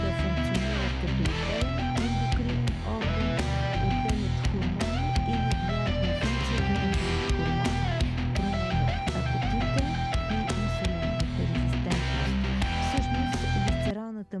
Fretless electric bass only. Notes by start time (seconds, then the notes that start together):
0.18 D2
0.54 C2
1.26 E1
1.61 E1
1.96 E1
2.32 E1
2.68 E1
3.03 E1
3.38 D2
3.74 G1
4.09 E1
4.45 E1
4.81 E1
5.16 E1
5.51 E1
5.87 E1
6.22 C2
6.94 E1
7.29 E1
7.65 E1
8.01 E1
8.37 E1
8.72 E1
9.07 D2
9.43 G1
9.78 E1
10.14 E1
10.50 E1
10.85 E1
11.20 E1
11.56 B1
11.91 C2
12.62 E1
12.97 E1
13.33 E1
13.68 E1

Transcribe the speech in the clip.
да функционират като отделен ендокринен орган, отделят хормони или влияят на функцията на други хормони, променят апетита и инсулиновата резистентност. Всъщност, висцералната